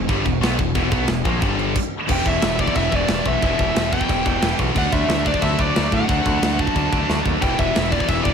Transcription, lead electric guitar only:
2.12 2.27 G5 loud
2.27 2.60 E5 medium
2.61 2.76 D5 medium
2.76 2.95 E5 loud
2.95 3.28 D5 medium
3.27 3.93 E5 medium
3.93 4.55 G5 loud
4.78 4.92 F#5 loud
4.92 5.26 E5 loud
5.27 5.43 D5 medium
5.42 5.59 E5 loud
5.61 5.94 D5 medium
5.94 6.61 F#5 loud
6.61 7.22 A5 loud
7.42 7.59 G5 loud
7.59 7.93 E5 medium
7.91 8.09 D5 medium
8.09 8.23 E5 loud
8.24 8.34 D5 medium

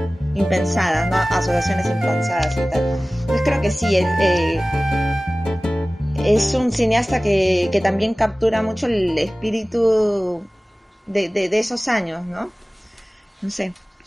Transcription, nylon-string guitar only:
0.39 0.45 D4 medium
0.39 0.45 F4 medium
0.39 0.46 A4 medium
0.56 0.75 D4 medium
0.56 0.76 F4 medium
0.56 0.76 A4 medium
1.11 1.18 D4 medium
1.11 1.18 F4 medium
1.11 1.18 A4 medium
1.30 1.49 D4 medium
1.30 1.49 F4 medium
1.30 1.49 A4 medium
1.84 1.90 C4 medium
1.84 1.90 F4 medium
1.84 1.91 A4 medium
2.02 2.21 C4 medium
2.02 2.22 F4 medium
2.02 2.22 A4 medium
2.56 2.63 C4 medium
2.56 2.63 F4 medium
2.56 2.63 A4 loud
2.74 2.93 C4 medium
2.74 2.93 F4 medium
2.74 2.94 A4 loud
3.28 3.35 D4 medium
3.28 3.35 F4 medium
3.28 3.35 A#4 medium
3.46 3.65 D4 medium
3.46 3.65 F4 medium
3.46 3.66 A#4 medium
4.00 4.07 D4 medium
4.00 4.07 F4 medium
4.00 4.07 A#4 medium
4.18 4.38 D4 medium
4.18 4.38 F4 medium
4.18 4.38 A#4 medium
4.73 4.80 C#4 medium
4.73 4.80 E4 medium
4.73 4.80 A4 medium
4.91 5.10 C#4 medium
4.91 5.11 E4 medium
4.91 5.11 A4 medium
5.45 5.52 C#4 medium
5.45 5.52 E4 medium
5.45 5.52 A4 medium
5.64 5.83 C#4 medium
5.64 5.83 E4 medium
5.64 5.83 A4 medium
6.18 6.24 D4 medium
6.18 6.24 F4 medium
6.18 6.25 A4 medium
6.35 6.61 D4 medium
6.35 6.61 F4 medium
6.35 6.62 G4 loud
7.08 7.27 D4 medium
7.08 7.27 F4 medium
7.08 7.27 A4 medium
7.62 7.69 C4 medium
7.62 7.69 F4 medium
7.62 7.70 A4 medium
7.80 8.06 C4 medium
7.80 8.06 F4 medium
7.80 8.07 A4 medium
8.53 8.72 C4 medium
8.53 8.73 F4 medium
8.53 8.73 A4 medium
9.07 9.14 D4 medium
9.07 9.14 F4 medium
9.07 9.14 A#4 medium
9.26 9.51 D4 medium
9.26 9.52 F4 medium
9.26 9.52 A#4 loud
9.99 10.18 D4 medium
9.99 10.18 F4 medium
9.99 10.18 A#4 medium
10.53 10.59 C#4 medium
10.53 10.59 E4 medium
10.53 10.59 A4 medium
10.70 10.96 C#4 medium
10.70 10.96 E4 medium
10.70 10.96 A4 medium
11.43 11.62 C#4 medium
11.43 11.63 E4 medium
11.43 11.63 A4 medium

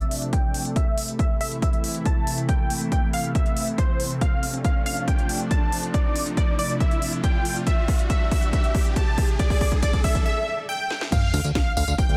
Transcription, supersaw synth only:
0.00 0.23 E5 medium
0.33 0.66 G5 medium
0.76 1.09 E5 loud
1.19 1.36 E5 medium
1.41 1.57 E5 medium
1.62 1.96 E5 medium
2.06 2.39 A5 loud
2.49 2.82 G5 loud
2.92 3.09 G5 medium
3.14 3.30 F5 medium
3.35 3.68 E5 medium
3.78 4.12 C5 medium
4.21 4.55 F5 loud
4.65 4.81 F5 medium
4.86 5.03 F5 medium
5.08 5.41 G5 medium
5.51 5.84 A5 medium
5.94 6.27 D5 loud
6.37 6.54 D5 medium
6.59 6.76 D5 medium
6.80 7.14 E5 loud
7.24 7.57 G5 medium
7.67 8.00 E5 loud
8.10 8.27 E5 medium
8.31 8.48 E5 medium
8.53 8.86 E5 loud
8.96 9.30 A5 medium
9.39 9.73 D5 loud
9.83 9.99 D5 medium
10.04 10.21 E5 medium
10.26 10.59 E5 loud
10.69 11.02 G5 loud
11.12 11.45 F5 loud
11.55 11.72 F5 medium
11.77 11.94 F5 medium
11.99 12.17 G5 loud

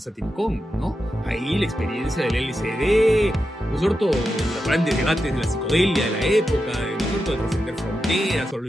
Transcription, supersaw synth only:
0.21 4.35 E3 medium
0.21 4.35 C4 medium
0.21 4.35 G4 medium
0.21 4.35 A4 medium
4.39 8.51 E3 medium
4.39 8.51 A3 medium
4.39 8.51 C4 medium
4.39 8.51 G4 medium

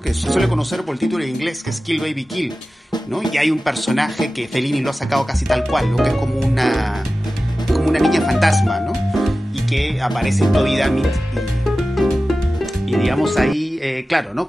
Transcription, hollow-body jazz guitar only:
5.50 5.67 D#5 medium
5.69 5.79 C#5 medium
5.82 5.99 B4 medium
5.99 6.10 D#5 medium
6.13 6.59 C#5 medium
8.05 8.21 G5 loud
8.21 8.32 F5 medium
8.35 8.52 D#5 medium
8.53 8.64 G5 loud
8.67 9.12 F5 medium
10.55 10.83 D#5 loud
11.05 11.34 C5 loud
11.37 11.69 C5 loud
11.66 11.78 G#4 medium
11.78 11.97 F4 medium
11.97 12.29 G4 medium
12.30 12.59 F4 medium
12.61 12.92 G4 medium
12.93 13.17 G4 medium
13.18 13.24 G4 medium
13.24 13.53 G#4 medium

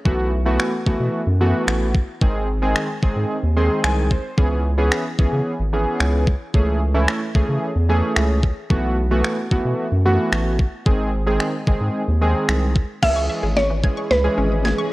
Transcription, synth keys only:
0.05 0.31 E3 medium
0.05 0.31 A3 medium
0.05 0.31 B3 medium
0.05 0.31 F#4 medium
0.46 0.71 E3 medium
0.46 0.71 A3 medium
0.46 0.72 B3 medium
0.46 0.72 F#4 medium
0.86 1.21 E3 medium
0.86 1.21 A3 medium
0.86 1.21 B3 medium
0.86 1.21 F#4 medium
1.40 1.92 E3 medium
1.40 1.92 A3 medium
1.40 1.92 B3 medium
1.40 1.92 F#4 medium
2.21 2.47 D#3 medium
2.21 2.47 G#3 medium
2.21 2.47 C4 medium
2.21 2.47 G#4 medium
2.62 2.88 D#3 medium
2.62 2.88 G#3 medium
2.62 2.88 C4 medium
2.62 2.88 G#4 medium
3.03 3.37 D#3 medium
3.03 3.37 G#3 medium
3.03 3.37 C4 medium
3.03 3.37 G#4 medium
3.56 4.08 D#3 medium
3.56 4.08 G#3 medium
3.56 4.08 C4 medium
3.56 4.08 G#4 medium
3.56 3.82 C6 medium
3.84 4.09 G#5 medium
4.11 4.36 C5 medium
4.37 4.63 E3 medium
4.37 4.63 B3 medium
4.37 4.63 C#4 medium
4.37 4.64 G#4 medium
4.78 5.04 E3 medium
4.78 5.04 B3 medium
4.78 5.04 C#4 medium
4.78 5.04 G#4 medium
5.19 5.53 E3 medium
5.19 5.53 B3 medium
5.19 5.53 C#4 medium
5.19 5.53 G#4 medium
5.73 6.24 E3 medium
5.73 6.24 B3 medium
5.73 6.24 C#4 medium
5.73 6.24 G#4 medium
6.54 6.80 E3 medium
6.54 6.80 A3 medium
6.54 6.80 C#4 medium
6.54 6.80 G#4 medium
6.94 7.20 E3 medium
6.94 7.20 A3 medium
6.94 7.20 C#4 medium
6.94 7.20 E4 medium
7.35 7.69 E3 medium
7.35 7.69 A3 medium
7.35 7.69 C#4 medium
7.35 7.69 G#4 medium
7.89 8.40 E3 medium
7.89 8.40 A3 medium
7.89 8.41 C#4 medium
7.89 8.41 G#4 medium
8.70 8.96 E3 medium
8.70 8.96 A3 medium
8.70 8.96 B3 medium
8.70 8.96 F#4 medium
9.11 9.36 E3 medium
9.11 9.36 A3 medium
9.11 9.37 B3 medium
9.11 9.37 F#4 medium
9.51 9.86 E3 medium
9.51 9.86 A3 medium
9.51 9.86 B3 medium
9.51 9.86 F#4 medium
10.05 10.57 E3 medium
10.05 10.57 A3 medium
10.05 10.57 B3 medium
10.05 10.57 F#4 medium
10.86 11.12 D#3 medium
10.86 11.12 G#3 medium
10.86 11.12 C4 medium
10.86 11.12 G#4 medium
11.27 11.53 D#3 medium
11.27 11.53 G#3 medium
11.27 11.53 C4 medium
11.27 11.53 G#4 medium
11.68 12.02 D#3 medium
11.68 12.02 G#3 medium
11.68 12.02 C4 medium
11.68 12.02 G#4 medium
12.21 12.73 D#3 medium
12.21 12.73 G#3 medium
12.21 12.73 C4 medium
12.21 12.73 G#4 medium
13.02 13.54 E3 medium
13.02 13.54 G#3 medium
13.02 13.54 C#4 medium
13.02 13.54 G#4 medium
13.83 14.09 E3 medium
13.83 14.09 G#3 medium
13.83 14.09 C#4 medium
13.83 14.10 G#4 medium
14.24 14.84 E3 medium
14.24 14.84 G#3 medium
14.24 14.84 C#4 medium
14.24 14.84 G#4 medium

